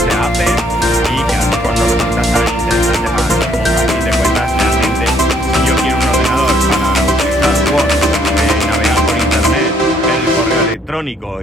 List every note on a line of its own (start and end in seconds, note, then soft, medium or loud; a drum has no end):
0.00 0.10 F3 loud
0.00 3.85 F3 medium
0.00 0.13 A3 medium
0.00 0.12 C4 medium
0.00 0.12 F4 loud
0.00 3.85 F4 medium
0.00 0.10 F5 medium
0.00 riser medium
0.10 0.44 A#1 medium
0.10 0.78 A#2 loud
0.10 3.85 D3 medium
0.10 0.79 F3 medium
0.10 0.79 A#3 medium
0.10 3.85 A#3 medium
0.10 0.79 D4 medium
0.10 0.24 F4 loud
0.10 0.80 F4 loud
0.10 0.24 A#4 medium
0.10 3.85 A#4 medium
0.10 0.24 D5 loud
0.10 0.60 F5 loud
0.10 0.24 D6 loud
0.10 kick loud
0.10 clap medium
0.10 closed hi-hat medium
0.10 cabasa medium
0.23 closed hi-hat soft
0.23 cabasa soft
0.35 open hi-hat loud
0.46 0.79 A#1 medium
0.46 0.79 F4 medium
0.46 0.79 A#4 medium
0.46 0.79 D5 loud
0.46 0.79 D6 loud
0.46 closed hi-hat soft
0.46 cabasa medium
0.58 1.05 A#5 loud
0.58 kick loud
0.58 clap medium
0.58 closed hi-hat medium
0.58 cabasa medium
0.70 closed hi-hat soft
0.70 cabasa soft
0.81 1.15 A#1 medium
0.81 1.37 A#2 medium
0.81 1.38 F3 medium
0.81 1.38 A#3 medium
0.81 1.38 D4 medium
0.81 1.14 F4 medium
0.81 1.39 F4 loud
0.81 1.14 A#4 medium
0.81 1.14 G5 loud
0.81 1.14 G6 loud
0.81 open hi-hat loud
0.94 closed hi-hat soft
0.94 cabasa medium
1.05 1.31 A#5 loud
1.05 kick loud
1.05 clap medium
1.05 closed hi-hat medium
1.05 cabasa medium
1.17 1.50 A#1 loud
1.17 1.30 F4 loud
1.17 1.30 A#4 medium
1.17 1.30 D5 loud
1.17 1.30 D6 loud
1.17 closed hi-hat soft
1.17 cabasa soft
1.29 1.54 G5 loud
1.29 cross-stick medium
1.29 open hi-hat loud
1.40 1.96 A#2 medium
1.40 1.97 F3 medium
1.40 1.97 A#3 medium
1.40 1.97 D4 medium
1.40 1.98 F4 medium
1.40 closed hi-hat soft
1.40 cabasa medium
1.53 1.98 A#1 loud
1.53 1.97 F4 medium
1.53 1.97 A#4 medium
1.53 1.97 D5 loud
1.53 1.99 F5 medium
1.53 1.97 D6 loud
1.53 kick loud
1.53 clap medium
1.53 closed hi-hat medium
1.53 cabasa medium
1.65 cross-stick medium
1.65 closed hi-hat soft
1.65 cabasa soft
1.76 open hi-hat loud
1.89 cabasa medium
1.99 2.33 A#1 loud
1.99 2.67 A#2 medium
1.99 2.68 F3 medium
1.99 2.68 A#3 medium
1.99 2.68 D4 medium
1.99 2.13 F4 loud
1.99 2.69 F4 loud
1.99 2.13 A#4 medium
1.99 2.13 D5 loud
1.99 2.49 F5 loud
1.99 2.13 D6 loud
1.99 kick loud
1.99 clap medium
1.99 closed hi-hat medium
1.99 cabasa medium
2.12 closed hi-hat soft
2.12 cabasa soft
2.24 open hi-hat loud
2.35 2.68 A#1 loud
2.35 2.68 F4 medium
2.35 2.68 A#4 medium
2.35 2.68 D5 loud
2.35 2.68 D6 loud
2.35 closed hi-hat soft
2.35 cabasa medium
2.47 2.73 A#5 loud
2.47 kick loud
2.47 clap medium
2.47 closed hi-hat medium
2.47 cabasa medium
2.59 closed hi-hat soft
2.59 cabasa soft
2.70 3.04 A#1 medium
2.70 3.26 A#2 medium
2.70 3.27 F3 medium
2.70 3.27 A#3 medium
2.70 3.27 D4 medium
2.70 3.03 F4 medium
2.70 3.28 F4 loud
2.70 3.03 A#4 medium
2.70 3.03 G5 loud
2.70 3.03 G6 loud
2.70 open hi-hat loud
2.83 closed hi-hat soft
2.83 cabasa medium
2.94 3.16 A#5 medium
2.94 kick loud
2.94 clap medium
2.94 closed hi-hat medium
2.94 cabasa medium
3.06 3.27 A#1 medium
3.06 3.19 F4 loud
3.06 3.19 A#4 medium
3.06 3.19 D5 loud
3.06 3.19 D6 loud
3.06 closed hi-hat soft
3.06 cabasa soft
3.18 cross-stick medium
3.18 open hi-hat loud
3.29 3.63 A#1 loud
3.29 3.86 A#2 medium
3.29 3.86 F3 medium
3.29 3.86 A#3 medium
3.29 3.86 D4 medium
3.29 3.42 F4 medium
3.29 3.87 F4 medium
3.29 3.43 A#4 medium
3.29 3.42 C5 medium
3.29 3.43 C6 medium
3.29 closed hi-hat soft
3.29 cabasa medium
3.42 3.86 E5 medium
3.42 kick loud
3.42 clap medium
3.42 closed hi-hat medium
3.42 cabasa medium
3.53 cross-stick medium
3.53 closed hi-hat soft
3.53 cabasa soft
3.65 3.87 A#1 loud
3.65 3.86 F4 medium
3.65 3.86 A#4 medium
3.65 3.86 G5 loud
3.65 3.86 G6 loud
3.65 open hi-hat loud
3.77 closed hi-hat soft
3.77 cabasa medium
3.88 4.22 C2 medium
3.88 7.63 C3 medium
3.88 4.56 E3 medium
3.88 7.63 E3 medium
3.88 4.57 G3 medium
3.88 7.63 G3 medium
3.88 4.57 C4 medium
3.88 4.02 E4 medium
3.88 7.63 E4 medium
3.88 4.58 E4 loud
3.88 4.02 G4 medium
3.88 7.63 G4 medium
3.88 4.02 C5 medium
3.88 4.38 E5 medium
3.88 4.02 C6 medium
3.88 kick loud
3.88 clap medium
3.88 closed hi-hat medium
3.88 cabasa medium
4.01 closed hi-hat soft
4.01 cabasa soft
4.13 clap medium
4.13 open hi-hat loud
4.24 4.57 C2 loud
4.24 4.57 E4 medium
4.24 4.57 G4 medium
4.24 4.57 C5 loud
4.24 4.57 C6 medium
4.24 closed hi-hat soft
4.24 cabasa medium
4.36 4.83 G5 loud
4.36 kick loud
4.36 clap medium
4.36 closed hi-hat medium
4.36 cabasa medium
4.48 closed hi-hat soft
4.48 cabasa soft
4.59 4.81 C2 medium
4.59 4.81 E3 medium
4.59 4.81 G3 medium
4.59 4.82 C4 medium
4.59 4.82 E4 medium
4.59 4.82 G4 medium
4.59 4.82 E5 loud
4.59 4.82 E6 medium
4.59 clap medium
4.59 open hi-hat loud
4.72 closed hi-hat soft
4.72 cabasa medium
4.82 5.16 C2 medium
4.82 5.51 E3 medium
4.82 5.51 G3 medium
4.82 5.52 C4 medium
4.82 4.96 E4 medium
4.82 5.52 E4 loud
4.82 4.96 C5 loud
4.82 5.05 G5 medium
4.82 4.96 C6 loud
4.82 kick loud
4.82 clap medium
4.82 closed hi-hat medium
4.82 cabasa medium
4.95 closed hi-hat soft
4.95 cabasa soft
5.07 5.13 A5 loud
5.07 clap medium
5.07 open hi-hat loud
5.19 5.52 C2 loud
5.19 5.51 E4 medium
5.19 5.51 G4 medium
5.19 5.51 C5 loud
5.19 5.51 C6 loud
5.19 closed hi-hat soft
5.19 cabasa medium
5.31 5.75 G5 loud
5.31 kick loud
5.31 clap medium
5.31 closed hi-hat medium
5.31 cabasa medium
5.43 closed hi-hat soft
5.43 cabasa soft
5.53 5.76 C2 loud
5.53 5.75 E3 medium
5.53 5.76 G3 medium
5.53 5.76 C4 medium
5.53 5.76 E4 medium
5.53 5.77 E4 medium
5.53 5.76 G4 medium
5.53 5.76 E5 medium
5.53 5.76 E6 loud
5.53 clap medium
5.53 open hi-hat loud
5.66 closed hi-hat soft
5.66 cabasa medium
5.77 6.11 C2 medium
5.77 6.45 E3 medium
5.77 6.46 G3 medium
5.77 6.46 C4 medium
5.77 5.91 E4 medium
5.77 6.47 E4 loud
5.77 5.91 G4 medium
5.77 5.91 C5 loud
5.77 6.22 G5 loud
5.77 5.91 C6 loud
5.77 kick loud
5.77 clap medium
5.77 closed hi-hat medium
5.77 cabasa medium
5.90 closed hi-hat soft
5.90 cabasa soft
6.02 clap medium
6.02 open hi-hat loud
6.13 6.46 C2 loud
6.13 6.46 E4 medium
6.13 6.46 G4 medium
6.13 6.46 C5 loud
6.13 6.46 C6 loud
6.13 closed hi-hat soft
6.13 cabasa medium
6.25 6.69 C6 loud
6.25 kick loud
6.25 clap medium
6.25 closed hi-hat medium
6.25 cabasa medium
6.37 closed hi-hat soft
6.37 cabasa soft
6.47 6.70 C2 medium
6.47 6.70 E3 medium
6.47 6.70 G3 medium
6.47 6.71 C4 medium
6.47 6.70 E4 medium
6.47 6.71 E4 medium
6.47 6.70 G4 medium
6.47 6.70 E5 loud
6.47 6.71 E6 medium
6.47 clap medium
6.47 open hi-hat loud
6.61 closed hi-hat soft
6.61 cabasa medium
6.71 7.05 C2 loud
6.71 7.40 E3 medium
6.71 7.40 G3 medium
6.71 7.41 C4 medium
6.71 6.85 E4 medium
6.71 7.41 E4 medium
6.71 6.85 G4 medium
6.71 6.85 C6 loud
6.71 6.97 C6 loud
6.71 kick loud
6.71 clap medium
6.71 closed hi-hat medium
6.71 cabasa medium
6.84 closed hi-hat soft
6.84 cabasa soft
6.96 7.21 E5 loud
6.96 clap loud
6.96 open hi-hat loud
7.08 7.41 C2 loud
7.08 7.40 E4 medium
7.08 7.40 G4 medium
7.08 7.40 C5 loud
7.08 7.40 C6 loud
7.08 closed hi-hat soft
7.08 cabasa medium
7.20 7.66 D5 loud
7.20 kick loud
7.20 clap medium
7.20 closed hi-hat medium
7.20 cabasa medium
7.31 closed hi-hat soft
7.31 cabasa soft
7.42 7.64 C2 loud
7.42 7.64 E3 medium
7.42 7.65 G3 medium
7.42 7.65 C4 medium
7.42 7.65 E4 medium
7.42 7.66 E4 loud
7.42 7.65 G4 medium
7.42 7.65 E5 loud
7.42 7.65 E6 loud
7.42 clap medium
7.42 open hi-hat loud
7.55 closed hi-hat soft
7.55 cabasa medium
7.66 8.00 D2 medium
7.66 9.54 D3 medium
7.66 8.11 E3 medium
7.66 8.12 G3 medium
7.66 9.54 A3 medium
7.66 8.12 C4 medium
7.66 7.79 E4 loud
7.66 8.13 E4 loud
7.66 7.79 G4 medium
7.66 9.54 A4 loud
7.66 7.79 C5 loud
7.66 8.16 D5 loud
7.66 7.80 C6 loud
7.66 kick loud
7.66 clap medium
7.66 closed hi-hat medium
7.66 cabasa medium
7.79 clap medium
7.79 closed hi-hat soft
7.79 cabasa soft
7.90 clap medium
7.90 open hi-hat loud
8.02 8.12 D2 medium
8.02 8.12 E4 medium
8.02 8.12 G4 medium
8.02 8.12 C5 loud
8.02 8.12 C6 loud
8.02 clap medium
8.02 closed hi-hat soft
8.02 cabasa medium
8.13 8.47 D2 medium
8.13 8.59 E3 medium
8.13 8.59 G3 medium
8.13 8.60 C4 medium
8.13 8.60 D4 loud
8.13 8.27 E4 loud
8.13 8.27 C5 loud
8.13 8.61 F5 loud
8.13 8.27 C6 loud
8.13 kick loud
8.13 clap medium
8.13 closed hi-hat medium
8.13 cabasa medium
8.26 clap medium
8.26 closed hi-hat soft
8.26 cabasa soft
8.38 clap medium
8.38 open hi-hat loud
8.49 8.59 D2 loud
8.49 8.59 E4 medium
8.49 8.59 G4 medium
8.49 8.59 C5 loud
8.49 8.59 C6 loud
8.49 clap medium
8.49 cabasa medium
8.60 8.94 D2 loud
8.60 9.06 E3 medium
8.60 9.06 G3 medium
8.60 9.07 C4 medium
8.60 8.74 E4 loud
8.60 9.07 E4 loud
8.60 8.74 G4 medium
8.60 8.74 C5 loud
8.60 8.86 F5 medium
8.60 8.74 C6 loud
8.60 kick loud
8.60 clap loud
8.60 closed hi-hat medium
8.60 cabasa medium
8.73 clap medium
8.73 closed hi-hat soft
8.73 cabasa soft
8.85 9.10 G5 loud
8.85 clap loud
8.85 open hi-hat loud
8.97 9.06 D2 loud
8.97 9.07 E4 medium
8.97 9.07 G4 medium
8.97 9.07 C5 loud
8.97 9.07 C6 loud
8.97 clap medium
8.97 closed hi-hat soft
8.97 cabasa medium
9.07 9.42 D2 loud
9.07 9.53 E3 medium
9.07 9.54 G3 medium
9.07 9.54 C4 medium
9.07 9.55 D4 loud
9.07 9.21 E4 loud
9.07 9.21 G4 medium
9.07 9.21 C5 loud
9.07 9.56 F5 medium
9.07 9.21 C6 loud
9.07 kick loud
9.07 clap loud
9.07 closed hi-hat medium
9.07 cabasa medium
9.20 clap medium
9.20 closed hi-hat soft
9.20 cabasa soft
9.32 clap loud
9.32 open hi-hat loud
9.44 9.53 D2 loud
9.44 9.54 E4 medium
9.44 9.54 G4 medium
9.44 9.54 C5 loud
9.44 9.54 C6 loud
9.44 clap medium
9.44 closed hi-hat soft
9.44 cabasa medium
9.56 9.68 E4 loud
9.56 9.68 G4 medium
9.56 9.68 C5 loud
9.56 noise sweep medium
9.79 9.92 E4 loud
9.79 9.92 G4 medium
9.79 9.92 C5 loud
10.03 10.16 E4 loud
10.03 10.16 G4 medium
10.03 10.16 C5 loud
10.27 10.39 E4 loud
10.27 10.39 G4 medium
10.27 10.39 C5 loud
10.50 10.63 E4 loud
10.50 10.63 G4 medium
10.50 10.63 C5 loud